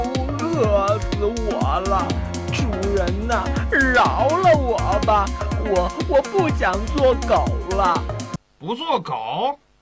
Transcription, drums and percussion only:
0.04 closed hi-hat soft
0.04 high conga soft
0.15 kick loud
0.15 snare medium
0.15 closed hi-hat soft
0.29 mid tom medium
0.29 cowbell medium
0.39 closed hi-hat medium
0.39 ride medium
0.39 high conga soft
0.53 closed hi-hat soft
0.64 kick loud
0.64 closed hi-hat medium
0.78 high conga soft
0.88 closed hi-hat medium
0.88 mid tom medium
0.88 ride medium
1.02 closed hi-hat soft
1.12 kick loud
1.12 snare medium
1.12 closed hi-hat soft
1.12 high conga soft
1.37 closed hi-hat medium
1.37 ride medium
1.51 closed hi-hat soft
1.51 high conga soft
1.61 kick loud
1.61 closed hi-hat medium
1.61 high conga soft
1.61 maracas medium
1.75 maracas soft
1.86 closed hi-hat medium
1.86 ride medium
1.86 maracas loud
1.99 closed hi-hat soft
1.99 high conga soft
1.99 maracas soft
2.10 kick loud
2.10 snare medium
2.10 closed hi-hat medium
2.10 maracas medium
2.24 maracas soft
2.34 closed hi-hat medium
2.34 ride medium
2.34 high conga soft
2.34 maracas medium
2.48 closed hi-hat soft
2.48 maracas soft
2.59 kick loud
2.59 closed hi-hat soft
2.59 maracas medium
2.73 cowbell medium
2.73 high conga soft
2.73 maracas soft
2.82 closed hi-hat medium
2.82 ride medium
2.82 maracas medium
2.97 closed hi-hat soft
2.97 maracas soft
3.07 kick loud
3.07 snare medium
3.07 closed hi-hat medium
3.07 high conga soft
3.07 maracas medium
3.22 maracas soft
3.32 closed hi-hat medium
3.32 ride medium
3.32 maracas medium
3.46 closed hi-hat soft
3.46 high conga soft
3.46 maracas soft
3.56 kick loud
3.56 closed hi-hat medium
3.56 maracas medium
3.70 maracas soft
3.81 closed hi-hat medium
3.81 ride medium
3.81 high conga soft
3.81 maracas medium
3.95 closed hi-hat soft
3.95 maracas soft
4.05 kick loud
4.05 snare medium
4.05 closed hi-hat medium
4.05 cowbell medium
4.05 maracas soft
4.19 mid tom medium
4.19 high conga soft
4.19 maracas soft
4.29 closed hi-hat medium
4.29 ride medium
4.29 maracas medium
4.43 closed hi-hat soft
4.43 maracas soft
4.54 kick loud
4.54 closed hi-hat soft
4.54 high conga soft
4.54 maracas soft
4.68 maracas soft
4.78 closed hi-hat medium
4.78 mid tom medium
4.78 ride medium
4.78 maracas loud
4.92 closed hi-hat soft
4.92 high conga soft
4.92 maracas soft
5.03 kick loud
5.03 snare medium
5.03 closed hi-hat medium
5.03 maracas medium
5.16 maracas soft
5.27 closed hi-hat medium
5.27 ride medium
5.27 high conga soft
5.27 maracas medium
5.41 closed hi-hat soft
5.41 cowbell medium
5.41 maracas soft
5.51 kick loud
5.51 closed hi-hat medium
5.51 maracas medium
5.65 high conga soft
5.65 maracas soft
5.76 closed hi-hat medium
5.76 ride medium
5.76 maracas medium
5.90 closed hi-hat soft
5.90 maracas soft
6.00 kick loud
6.00 snare medium
6.00 closed hi-hat medium
6.00 high conga soft
6.00 maracas soft
6.14 maracas soft
6.24 closed hi-hat medium
6.24 ride medium
6.24 maracas medium
6.38 closed hi-hat soft
6.38 high conga soft
6.38 maracas soft
6.49 kick loud
6.49 closed hi-hat medium
6.49 maracas medium
6.62 maracas soft
6.73 closed hi-hat medium
6.73 ride medium
6.73 cowbell medium
6.73 high conga soft
6.73 maracas medium
6.87 closed hi-hat medium
6.87 maracas soft
6.98 kick loud
6.98 snare medium
6.98 closed hi-hat medium
6.98 maracas medium
7.12 high conga soft
7.12 maracas soft
7.22 closed hi-hat medium
7.22 ride medium
7.22 maracas medium
7.36 closed hi-hat soft
7.36 maracas soft
7.47 kick loud
7.47 closed hi-hat medium
7.47 high conga soft
7.47 maracas medium
7.61 maracas soft
7.71 closed hi-hat medium
7.71 ride medium
7.71 maracas loud
7.85 closed hi-hat soft
7.85 high conga soft
7.85 maracas soft
7.95 kick loud
7.95 snare medium
7.95 closed hi-hat medium
7.95 maracas soft
8.09 mid tom medium
8.09 cowbell medium
8.09 maracas soft
8.20 closed hi-hat medium
8.20 ride medium
8.20 high conga soft
8.20 maracas medium

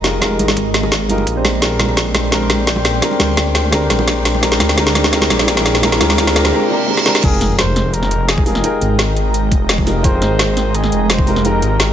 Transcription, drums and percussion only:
0.04 snare medium
0.04 open hi-hat medium
0.22 kick medium
0.22 snare medium
0.22 closed hi-hat medium
0.22 muted conga medium
0.39 closed hi-hat medium
0.39 high conga medium
0.48 snare medium
0.57 kick loud
0.57 closed hi-hat medium
0.57 muted conga medium
0.74 snare medium
0.74 closed hi-hat medium
0.83 muted conga medium
0.92 kick loud
0.92 snare medium
0.92 closed hi-hat medium
1.09 closed hi-hat medium
1.09 high conga medium
1.18 muted conga medium
1.27 kick loud
1.27 closed hi-hat medium
1.45 snare medium
1.45 open hi-hat medium
1.45 muted conga medium
1.62 kick medium
1.62 snare medium
1.62 closed hi-hat medium
1.79 snare medium
1.79 closed hi-hat loud
1.79 high conga medium
1.89 muted conga medium
1.97 kick loud
1.97 snare medium
1.97 closed hi-hat medium
2.15 snare medium
2.15 closed hi-hat medium
2.15 muted conga medium
2.32 kick medium
2.32 snare medium
2.32 closed hi-hat medium
2.50 snare medium
2.50 closed hi-hat medium
2.50 muted conga medium
2.50 high conga medium
2.67 kick loud
2.67 snare medium
2.67 closed hi-hat medium
2.76 muted conga medium
2.85 snare medium
2.85 open hi-hat medium
3.02 kick medium
3.02 snare medium
3.02 closed hi-hat medium
3.11 muted conga medium
3.19 snare medium
3.19 closed hi-hat loud
3.19 high conga medium
3.37 kick loud
3.37 snare medium
3.37 closed hi-hat medium
3.37 muted conga medium
3.55 snare medium
3.55 closed hi-hat loud
3.72 kick loud
3.72 snare medium
3.72 closed hi-hat medium
3.72 muted conga medium
3.90 snare medium
3.90 closed hi-hat loud
3.90 high conga medium
3.99 muted conga medium
4.08 kick medium
4.08 snare medium
4.08 closed hi-hat medium
4.25 snare medium
4.25 open hi-hat medium
4.35 muted conga medium
4.43 kick loud
4.43 snare loud
4.43 closed hi-hat medium
4.52 snare medium
4.60 snare loud
4.60 closed hi-hat loud
4.60 muted conga medium
4.60 high conga loud
4.69 snare medium
4.78 kick loud
4.78 snare medium
4.78 closed hi-hat medium
4.87 snare medium
4.95 snare loud
4.95 closed hi-hat loud
4.95 muted conga medium
5.04 snare medium
5.13 kick medium
5.13 snare loud
5.13 closed hi-hat medium
5.21 snare medium
5.21 muted conga medium
5.30 snare loud
5.30 closed hi-hat loud
5.30 high conga medium
5.39 snare medium
5.48 kick loud
5.48 snare medium
5.48 closed hi-hat medium
5.57 snare medium
5.57 muted conga medium
5.66 snare loud
5.66 open hi-hat medium
5.75 snare medium
5.83 kick loud
5.83 snare loud
5.83 closed hi-hat medium
5.83 muted conga medium
5.92 snare medium
6.01 snare loud
6.01 closed hi-hat loud
6.01 high conga medium
6.10 snare loud
6.18 kick loud
6.18 snare loud
6.18 closed hi-hat medium
6.18 muted conga soft
6.27 snare medium
6.36 snare loud
6.36 closed hi-hat loud
6.45 snare medium
6.45 muted conga medium
6.97 snare medium
7.06 snare medium
7.15 snare medium
7.23 kick loud
7.23 closed hi-hat loud
7.23 crash loud
7.41 snare medium
7.41 closed hi-hat medium
7.59 snare loud
7.59 closed hi-hat medium
7.76 snare medium
7.76 closed hi-hat medium
7.94 closed hi-hat medium
8.03 snare soft
8.11 closed hi-hat medium
8.29 snare loud
8.29 closed hi-hat medium
8.38 kick loud
8.46 open hi-hat medium
8.55 snare medium
8.64 closed hi-hat loud
8.81 closed hi-hat medium
8.99 snare loud
8.99 closed hi-hat loud
9.17 closed hi-hat medium
9.34 closed hi-hat loud
9.52 kick loud
9.52 closed hi-hat medium
9.69 snare loud
9.69 closed hi-hat medium
9.78 kick medium
9.87 snare soft
9.87 open hi-hat medium
10.04 kick loud
10.04 closed hi-hat medium
10.22 snare medium
10.22 closed hi-hat medium
10.39 snare loud
10.39 closed hi-hat medium
10.57 snare medium
10.57 closed hi-hat medium
10.74 closed hi-hat medium
10.84 snare medium
10.92 closed hi-hat medium
11.10 snare loud
11.10 closed hi-hat medium
11.19 kick loud
11.27 open hi-hat medium
11.36 snare medium
11.45 closed hi-hat medium
11.62 closed hi-hat medium
11.80 snare loud
11.80 closed hi-hat medium

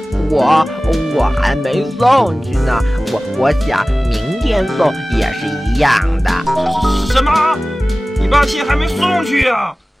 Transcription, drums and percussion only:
0.03 closed hi-hat medium
0.12 kick medium
0.12 closed hi-hat medium
0.30 closed hi-hat soft
0.39 closed hi-hat medium
0.57 closed hi-hat soft
0.66 closed hi-hat medium
0.84 kick medium
0.84 closed hi-hat medium
0.93 snare loud
0.93 clap medium
0.93 closed hi-hat medium
1.11 closed hi-hat medium
1.20 kick medium
1.20 closed hi-hat medium
1.37 kick medium
1.37 closed hi-hat soft
1.46 closed hi-hat medium
1.46 high tom medium
1.64 closed hi-hat medium
1.73 closed hi-hat medium
1.73 mid tom medium
1.91 closed hi-hat medium
2.00 closed hi-hat medium
2.00 mid tom medium
2.18 closed hi-hat soft
2.18 mid tom medium
2.26 closed hi-hat medium
2.26 floor tom medium
2.44 closed hi-hat medium
2.44 floor tom medium
2.53 kick loud
2.53 crash medium
2.71 closed hi-hat soft
2.80 kick loud
2.80 closed hi-hat medium
2.98 closed hi-hat soft
3.07 snare loud
3.07 clap medium
3.07 closed hi-hat medium
3.25 closed hi-hat medium
3.34 closed hi-hat medium
3.51 kick medium
3.51 closed hi-hat soft
3.61 snare medium
3.61 closed hi-hat medium
3.78 closed hi-hat medium
3.87 kick loud
3.87 closed hi-hat medium
4.05 kick medium
4.05 closed hi-hat soft
4.14 snare loud
4.14 clap medium
4.14 closed hi-hat medium
4.32 closed hi-hat medium
4.41 kick medium
4.41 closed hi-hat medium
4.59 closed hi-hat soft
4.68 closed hi-hat medium
4.86 closed hi-hat soft
4.95 closed hi-hat medium
5.12 kick medium
5.12 closed hi-hat medium
5.21 snare loud
5.21 clap medium
5.21 closed hi-hat medium
5.39 closed hi-hat medium
5.48 closed hi-hat medium
5.66 kick medium
5.66 closed hi-hat soft
5.75 snare medium
5.75 closed hi-hat medium
5.92 closed hi-hat medium
6.02 kick loud
6.02 closed hi-hat medium
6.19 kick medium
6.19 closed hi-hat soft
6.28 snare loud
6.28 clap medium
6.28 closed hi-hat medium
6.46 closed hi-hat soft
6.55 closed hi-hat medium
6.73 closed hi-hat soft
6.82 kick medium
6.82 closed hi-hat medium
7.00 closed hi-hat soft
7.09 kick loud
7.09 closed hi-hat medium
7.26 closed hi-hat soft
7.35 snare loud
7.35 clap medium
7.35 closed hi-hat medium
7.54 closed hi-hat soft
7.62 closed hi-hat medium
7.80 kick loud
7.80 closed hi-hat medium
7.89 snare medium
7.89 closed hi-hat medium
8.07 closed hi-hat soft
8.16 kick loud
8.16 closed hi-hat medium
8.34 kick medium
8.34 closed hi-hat medium
8.43 snare loud
8.43 clap medium
8.43 closed hi-hat medium
8.61 closed hi-hat medium
8.70 kick medium
8.70 closed hi-hat medium
8.87 closed hi-hat soft
8.96 closed hi-hat medium
9.14 closed hi-hat soft
9.23 closed hi-hat medium

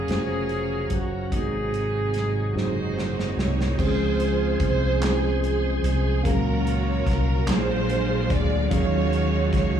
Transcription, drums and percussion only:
0.08 snare medium
0.08 closed hi-hat medium
0.49 closed hi-hat soft
0.90 kick medium
0.90 closed hi-hat medium
1.32 kick medium
1.32 closed hi-hat medium
1.74 closed hi-hat soft
2.14 snare soft
2.14 closed hi-hat medium
2.58 snare soft
2.99 snare medium
3.19 snare medium
3.39 snare medium
3.61 snare medium
3.79 kick medium
3.79 crash medium
4.20 closed hi-hat soft
4.60 kick medium
4.60 closed hi-hat medium
5.02 snare medium
5.02 clap medium
5.02 closed hi-hat medium
5.44 closed hi-hat soft
5.84 closed hi-hat medium
6.25 kick medium
6.25 closed hi-hat medium
6.67 closed hi-hat medium
7.07 kick medium
7.07 snare soft
7.07 closed hi-hat medium
7.48 snare loud
7.48 clap medium
7.48 closed hi-hat medium
7.90 closed hi-hat soft
8.30 kick medium
8.30 closed hi-hat medium
8.71 kick medium
8.71 closed hi-hat medium
9.13 closed hi-hat soft
9.53 kick medium
9.53 snare soft
9.53 closed hi-hat medium

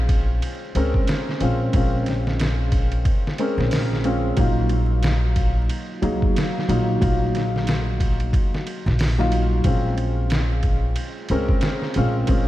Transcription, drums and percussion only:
0.09 kick medium
0.09 ride medium
0.42 ride medium
0.75 ride medium
0.94 kick medium
1.07 snare medium
1.07 ride medium
1.29 snare soft
1.41 ride medium
1.73 kick medium
1.73 ride medium
2.06 snare soft
2.06 ride medium
2.27 snare soft
2.39 snare loud
2.39 ride medium
2.72 kick medium
2.72 ride medium
2.92 ride soft
3.05 kick loud
3.05 ride medium
3.27 snare soft
3.38 ride medium
3.60 snare soft
3.71 snare medium
3.71 open hi-hat medium
3.93 snare soft
4.04 ride medium
4.37 kick loud
4.37 ride medium
4.69 ride medium
5.03 snare loud
5.03 ride medium
5.36 kick medium
5.36 ride medium
5.69 ride medium
6.03 ride medium
6.22 kick medium
6.36 snare loud
6.36 ride medium
6.58 snare soft
6.69 ride medium
7.02 kick loud
7.02 ride medium
7.35 snare soft
7.35 ride medium
7.56 snare soft
7.67 snare loud
7.67 ride medium
8.00 kick medium
8.00 ride medium
8.20 ride soft
8.33 kick loud
8.33 ride medium
8.55 snare soft
8.67 ride medium
8.88 snare soft
8.99 snare loud
8.99 open hi-hat medium
9.21 snare soft
9.32 ride medium
9.64 kick medium
9.64 ride medium
9.98 ride medium
10.30 snare loud
10.30 ride medium
10.63 kick medium
10.63 ride medium
10.96 ride medium
11.29 ride medium
11.49 kick medium
11.61 snare loud
11.61 ride medium
11.82 snare soft
11.94 ride medium
12.27 kick loud
12.27 ride medium

